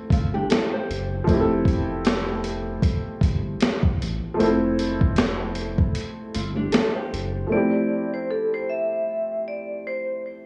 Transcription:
0.00 1.21 F3 medium
0.00 1.22 A3 medium
0.00 1.23 C4 medium
0.00 1.25 E4 medium
0.00 1.26 A4 loud
0.10 0.44 G1 medium
0.10 0.33 C4 medium
0.10 0.32 F4 medium
0.10 kick loud
0.10 closed hi-hat medium
0.34 0.49 D4 medium
0.34 0.49 G4 medium
0.50 0.72 E4 medium
0.50 0.71 A4 medium
0.50 snare loud
0.50 closed hi-hat medium
0.73 1.86 G4 medium
0.73 1.85 C5 medium
0.90 1.22 F#1 medium
0.90 closed hi-hat medium
1.24 4.33 F3 medium
1.24 4.35 A3 medium
1.24 kick loud
1.28 2.80 F1 loud
1.28 4.36 C4 medium
1.28 4.37 E4 medium
1.28 closed hi-hat medium
1.34 1.38 G4 medium
1.40 4.41 A4 medium
1.65 kick loud
1.65 closed hi-hat medium
2.05 snare loud
2.05 closed hi-hat medium
2.44 closed hi-hat medium
2.82 kick medium
2.82 closed hi-hat medium
3.21 3.55 G1 medium
3.21 kick loud
3.21 closed hi-hat medium
3.61 snare loud
3.61 closed hi-hat medium
3.83 kick medium
4.02 4.20 A1 medium
4.02 closed hi-hat medium
4.34 7.44 F3 medium
4.34 7.46 A3 medium
4.39 5.91 F1 loud
4.39 7.47 C4 medium
4.39 7.48 E4 medium
4.39 closed hi-hat medium
4.44 7.49 A4 medium
4.79 closed hi-hat medium
5.01 kick medium
5.16 snare loud
5.16 closed hi-hat medium
5.55 closed hi-hat medium
5.78 kick medium
5.95 closed hi-hat medium
6.34 6.68 G1 medium
6.34 6.56 C4 medium
6.34 6.55 F4 medium
6.34 closed hi-hat medium
6.56 6.72 D4 medium
6.56 6.72 G4 medium
6.72 6.94 E4 medium
6.72 6.94 A4 medium
6.72 snare loud
6.72 closed hi-hat medium
6.95 7.48 G4 medium
6.95 7.48 C5 medium
7.13 7.46 F#1 loud
7.13 closed hi-hat medium
7.47 10.45 F3 medium
7.47 10.45 A3 medium
7.52 10.45 C4 medium
7.52 10.45 E4 soft
7.52 8.09 D5 medium
7.56 10.45 G4 medium
8.14 8.28 C5 medium
8.31 8.50 A4 medium
8.54 8.67 C5 medium
8.69 9.42 E5 medium
9.48 9.82 D5 medium
9.87 10.21 C5 medium

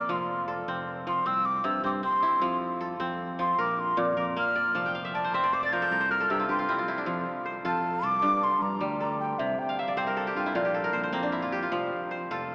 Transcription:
0.00 0.15 A#2 medium
0.00 0.54 A#3 medium
0.00 0.15 C4 medium
0.00 0.54 A#4 medium
0.00 1.01 D5 medium
0.00 0.13 D6 medium
0.09 0.61 F1 medium
0.09 1.06 F3 medium
0.09 0.50 C6 medium
0.48 1.80 A4 medium
0.68 1.20 F1 medium
0.68 1.25 C4 medium
1.07 1.31 F3 medium
1.07 1.28 C6 medium
1.26 1.60 C2 medium
1.26 1.83 C4 medium
1.26 1.47 E6 loud
1.45 1.67 D6 medium
1.64 1.82 G2 medium
1.64 2.47 C3 medium
1.64 1.84 E6 medium
1.84 2.01 G2 medium
1.84 2.03 C4 medium
1.84 1.92 D6 loud
2.03 2.99 C4 medium
2.03 2.58 C6 medium
2.22 3.45 E4 medium
2.42 2.94 F2 medium
2.42 3.38 F3 medium
2.81 3.64 A4 medium
3.00 3.52 F2 medium
3.00 4.80 C4 medium
3.39 3.63 F3 medium
3.39 3.62 C6 medium
3.58 3.93 A#1 medium
3.58 4.17 A#4 medium
3.58 3.81 D6 medium
3.79 4.00 C6 medium
3.97 4.14 F2 medium
3.97 4.80 A#2 medium
3.97 4.17 D6 medium
4.17 4.34 F2 medium
4.17 4.81 A#4 medium
4.17 4.25 D6 loud
4.36 4.81 A#3 medium
4.36 4.91 F6 loud
4.56 5.14 D5 medium
4.75 5.27 F1 medium
4.75 5.71 F3 medium
4.75 5.62 A5 medium
4.86 5.79 G5 medium
4.95 5.40 F5 medium
5.05 5.34 E5 medium
5.14 5.43 D5 medium
5.14 5.35 A5 medium
5.24 5.52 C5 medium
5.32 5.84 F1 medium
5.32 6.68 C4 medium
5.32 5.79 E5 medium
5.32 5.55 C6 medium
5.44 5.62 D5 medium
5.53 6.00 C5 medium
5.53 5.64 D6 medium
5.63 6.74 D5 medium
5.63 5.74 A6 medium
5.73 5.96 F3 medium
5.73 5.91 A#4 medium
5.73 6.12 G6 loud
5.82 6.17 A4 medium
5.91 6.25 C2 medium
5.91 6.11 A#4 medium
6.00 7.19 C5 medium
6.11 7.38 A#4 medium
6.11 6.32 F6 loud
6.20 7.52 A4 medium
6.30 6.47 G2 medium
6.30 7.12 C3 medium
6.30 6.48 G4 medium
6.30 6.49 E6 medium
6.39 6.58 F4 medium
6.49 6.66 G2 medium
6.49 7.90 G4 medium
6.49 6.85 C6 medium
6.59 6.78 F4 medium
6.69 8.49 C4 medium
6.69 6.88 E4 medium
6.78 7.64 F4 medium
6.88 7.12 E4 medium
6.98 8.66 D4 medium
7.06 7.24 F2 medium
7.06 8.28 F3 medium
7.46 8.64 C5 medium
7.65 8.00 F2 medium
7.65 9.16 F4 medium
7.65 8.03 A4 medium
7.65 8.06 A5 medium
8.03 8.21 C2 medium
8.03 9.00 A4 medium
8.03 8.45 D6 loud
8.22 9.45 G2 medium
8.22 8.58 G2 medium
8.43 8.64 C6 loud
8.61 8.79 G2 medium
8.61 9.00 A#5 medium
8.81 9.33 D2 medium
8.81 9.45 G3 medium
9.00 10.13 A4 medium
9.00 9.19 A#5 medium
9.20 9.40 G5 medium
9.39 9.57 C2 medium
9.39 10.61 C3 medium
9.39 9.61 E5 medium
9.59 9.81 G5 medium
9.69 10.52 F5 medium
9.79 10.42 E5 medium
9.79 9.99 F5 medium
9.88 10.99 D5 medium
9.97 10.32 C2 medium
9.97 11.13 C4 medium
9.97 10.93 C5 medium
9.97 10.56 G5 medium
10.07 10.80 A#4 medium
10.17 10.61 A4 medium
10.27 10.64 G4 medium
10.35 10.53 G2 medium
10.35 10.55 F4 medium
10.46 11.32 E4 medium
10.55 10.90 A#1 medium
10.55 11.77 A#2 medium
10.55 11.38 F4 medium
10.65 11.52 G4 medium
10.74 11.19 A4 medium
10.84 12.11 A#4 medium
10.93 11.12 A#1 medium
10.93 11.03 C5 medium
11.03 12.11 C5 medium
11.13 11.66 F2 loud
11.13 12.37 A#3 medium
11.13 12.55 C4 medium
11.23 12.55 D4 medium
11.32 11.69 E4 medium
11.42 11.62 F4 medium
11.52 12.55 G4 medium
11.63 12.30 F4 medium
11.72 11.89 F1 medium
11.72 12.55 F3 medium
12.11 12.55 C5 medium
12.30 12.55 F1 medium
12.30 12.55 F4 medium
12.30 12.55 A4 medium

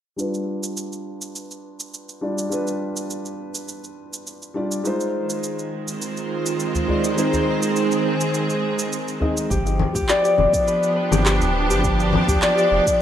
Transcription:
0.16 2.18 G3 medium
0.16 2.19 D4 medium
0.16 2.19 F4 medium
0.16 2.20 B4 medium
0.16 shaker soft
0.34 shaker soft
0.63 shaker medium
0.77 shaker soft
0.93 shaker soft
1.22 shaker medium
1.35 shaker soft
1.51 shaker soft
1.80 shaker medium
1.94 shaker soft
2.09 shaker soft
2.21 2.48 G3 medium
2.21 2.48 D4 medium
2.21 2.48 F4 medium
2.21 2.49 D5 medium
2.38 shaker medium
2.49 4.51 G3 medium
2.49 4.52 D4 medium
2.49 4.52 F4 medium
2.49 4.53 B4 medium
2.49 shaker soft
2.67 shaker soft
2.97 shaker medium
3.10 shaker soft
3.25 shaker soft
3.55 shaker medium
3.69 shaker soft
3.84 shaker soft
4.13 shaker medium
4.27 shaker soft
4.42 shaker soft
4.54 4.81 G3 medium
4.54 4.81 D4 medium
4.54 4.82 F4 medium
4.54 4.82 D5 medium
4.71 shaker medium
4.83 6.84 G#3 medium
4.83 6.85 D#4 medium
4.83 6.86 F4 medium
4.83 6.86 C5 medium
4.83 shaker soft
5.00 shaker soft
5.15 9.51 D#3 medium
5.23 9.51 G#3 medium
5.30 shaker medium
5.43 shaker medium
5.59 shaker soft
5.88 9.51 C4 medium
5.88 8.12 F4 medium
5.88 9.51 C5 medium
5.88 shaker medium
6.02 shaker medium
6.17 shaker soft
6.46 shaker medium
6.60 shaker medium
6.75 udu medium
6.75 shaker soft
6.88 7.14 G#3 medium
6.88 7.14 D#4 medium
6.88 7.14 F4 medium
6.88 7.15 D5 medium
6.88 udu medium
7.04 shaker medium
7.15 9.17 G#3 medium
7.15 9.18 C4 medium
7.15 9.18 D#4 medium
7.15 9.19 C5 medium
7.15 shaker medium
7.33 udu medium
7.33 shaker soft
7.62 shaker medium
7.76 9.50 G#4 medium
7.76 shaker medium
7.92 shaker soft
8.21 shaker medium
8.34 shaker medium
8.50 shaker soft
8.79 shaker medium
8.93 shaker medium
9.08 shaker soft
9.20 9.47 G#3 medium
9.20 9.47 C4 medium
9.20 9.47 D#4 medium
9.20 9.48 D#5 medium
9.20 udu medium
9.37 shaker medium
9.50 9.85 G1 medium
9.50 13.01 F3 medium
9.50 9.95 G4 medium
9.50 kick loud
9.50 shaker soft
9.67 shaker soft
9.79 udu medium
9.79 low conga medium
9.94 10.03 D2 loud
9.94 10.24 G4 medium
9.94 kick loud
9.94 udu medium
9.94 shaker medium
10.08 13.01 B3 medium
10.08 11.93 D5 loud
10.08 clap loud
10.08 shaker medium
10.24 11.11 G4 medium
10.24 shaker soft
10.38 10.47 F1 medium
10.38 low conga medium
10.53 13.01 G4 medium
10.53 kick loud
10.53 shaker medium
10.59 13.01 D4 medium
10.67 10.96 B4 medium
10.67 shaker soft
10.83 shaker soft
10.96 13.00 B4 medium
11.11 11.42 G1 medium
11.11 11.25 G4 medium
11.11 low conga medium
11.11 shaker medium
11.26 11.70 G4 medium
11.26 clap loud
11.26 shaker medium
11.40 11.71 D1 medium
11.40 udu medium
11.40 shaker soft
11.49 13.01 D5 medium
11.70 12.18 G1 medium
11.70 11.83 G4 loud
11.70 shaker medium
11.83 12.28 G4 medium
11.83 kick loud
11.83 shaker medium
12.00 shaker soft
12.13 udu medium
12.13 low conga medium
12.28 12.37 D2 loud
12.28 12.57 G4 medium
12.28 kick loud
12.28 udu medium
12.28 shaker medium
12.42 13.01 D5 loud
12.42 clap loud
12.42 shaker medium
12.57 13.01 G4 medium
12.57 shaker soft
12.71 12.81 F1 medium
12.86 kick loud
12.86 shaker medium

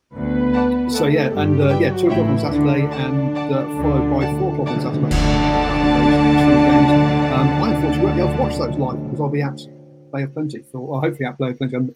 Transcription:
0.15 0.48 D2 soft
0.15 0.91 B3 medium
0.15 0.91 B4 medium
0.54 0.63 D5 soft
0.54 0.63 F#5 soft
0.54 0.62 A5 soft
0.94 1.32 A3 soft
0.94 1.32 A4 medium
0.94 1.02 D5 soft
0.94 1.02 F#5 soft
0.94 1.02 A5 soft
1.31 1.63 G1 medium
1.31 1.63 G2 medium
1.31 1.90 G3 medium
1.31 1.90 G4 medium
1.69 1.77 B4 soft
1.69 1.78 E5 soft
1.69 1.78 G5 soft
1.90 2.10 F#3 medium
1.90 2.10 F#4 medium
2.10 2.44 A1 medium
2.10 2.43 A2 medium
2.10 2.50 E3 medium
2.10 2.50 E4 medium
2.10 2.18 C#5 soft
2.10 2.18 E5 soft
2.10 2.18 G5 soft
2.50 2.84 D2 medium
2.50 2.85 D3 medium
2.50 4.90 D3 medium
2.50 4.90 D4 medium
2.58 2.64 D3 soft
2.74 2.81 D3 soft
2.91 3.00 D5 soft
2.91 3.01 F#5 soft
2.91 2.99 A5 soft
3.07 3.15 D3 soft
3.16 3.23 D3 soft
3.24 3.32 D3 soft
3.33 3.41 D3 soft
3.33 3.45 D5 soft
3.33 3.44 F#5 soft
3.33 3.43 A5 soft
3.42 3.49 D3 soft
3.50 3.57 D3 soft
3.66 3.72 D3 soft
3.73 4.13 D2 medium
3.73 3.80 D3 soft
3.78 4.13 D3 medium
3.78 3.88 D3 medium
3.89 3.96 D3 medium
3.98 4.04 D3 medium
4.05 4.13 D3 medium
4.14 4.22 D3 medium
4.21 4.30 D3 medium
4.21 4.29 D5 soft
4.21 4.29 F#5 soft
4.21 4.29 A5 soft
4.31 4.39 D3 medium
4.40 4.48 D3 medium
4.49 4.57 D3 medium
4.58 4.66 D3 medium
4.66 4.75 D3 medium
4.66 4.74 D5 soft
4.66 4.74 F#5 soft
4.66 4.74 A5 soft
4.76 4.84 D3 medium
4.85 4.92 D3 medium
4.93 5.01 D3 medium
5.02 5.10 D3 medium
5.11 8.44 D2 medium
5.11 8.44 D3 medium
5.11 5.18 D3 medium
5.11 8.44 D4 medium
5.11 8.45 D4 medium
5.11 8.45 D5 medium
5.11 8.45 F#5 medium
5.11 8.45 A5 medium
5.11 concert bass drum medium
5.11 crash medium
5.20 5.26 D3 medium
5.26 5.33 D3 medium
5.33 5.40 D3 medium
5.40 5.47 D3 medium
5.47 5.54 D3 medium
5.55 5.62 D3 medium
5.62 5.69 D3 medium
5.69 5.76 D3 medium
5.76 5.83 D3 medium
5.83 5.90 D3 medium
5.90 5.97 D3 medium
5.97 6.04 D3 medium
6.04 6.11 D3 medium
6.12 6.19 D3 medium
6.19 6.26 D3 medium
6.26 6.33 D3 medium
6.33 6.40 D3 medium
6.40 6.47 D3 medium
6.47 6.54 D3 medium
6.54 6.61 D3 medium
6.61 6.67 D3 medium
6.67 6.74 D3 medium
6.74 6.81 D3 medium
6.81 6.88 D3 medium
6.88 6.95 D3 medium
6.96 7.02 D3 medium
7.02 7.09 D3 medium
7.09 7.15 D3 medium
7.15 7.22 D3 medium
7.22 7.29 D3 medium
7.30 7.37 D3 medium
7.37 7.43 D3 medium
7.43 7.50 D3 medium
7.50 7.57 D3 medium
7.58 7.64 D3 medium
7.64 7.71 D3 medium
7.71 7.78 D3 medium
7.78 7.85 D3 medium
7.86 7.92 D3 medium
7.92 7.99 D3 medium
7.99 8.06 D3 medium
8.06 8.13 D3 medium
8.13 8.20 D3 medium
8.21 8.28 D3 medium
8.28 8.35 D3 medium
8.35 8.42 D3 medium
8.42 8.49 D3 medium
8.49 8.56 D3 medium
8.56 8.63 D3 medium
8.63 8.70 D3 medium
8.70 8.77 D3 medium
8.77 8.84 D3 medium
8.84 8.91 D3 medium
8.91 8.98 D3 medium
8.98 9.05 D3 medium
9.05 9.12 D3 medium
9.12 9.19 D3 medium

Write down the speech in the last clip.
So yeah, and uh, yeah, two o'clock on Saturday, and uh, followed by four o'clock on Saturday. Um, those two games. Um, I unfortunately won't be able to watch those live because I'll be at Bay of Plenty. For, or hopefully at Bay of Plenty.